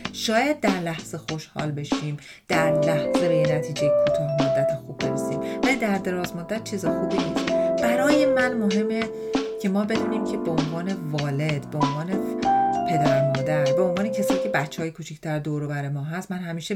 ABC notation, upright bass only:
X:1
M:4/4
L:1/16
Q:"Swing 16ths" 1/4=97
K:Ddor
V:1 name="Upright bass" clef=bass
G,,,4 z2 A,,,2 z2 B,,,2 z4 | C,,4 z2 B,,,6 C,,2 E,,,2 | F,,,4 z2 G,,,2 z2 A,,,2 D,,4 | D,,3 C,,4- C,, z2 D,,2 z3 ^F,,, |
G,,,3 G,,,4- G,,, z2 B,,,2 z2 A,,, z | C,,3 B,,,4- B,,, z2 C,,2 z3 E,,, |]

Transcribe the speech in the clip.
شاید در لحظه خوشحال بشیم در لحظه به یه نتیجه کوتاه مدت خوب برسیم ولی در دراز مدت چیز خوبی نیست. برای من مهمه که ما بدونیم که به عنوان والد به عنوان پدر مادر به عنوان کسایی که بچه های کوچیکتر دور بر ما هست من همیشه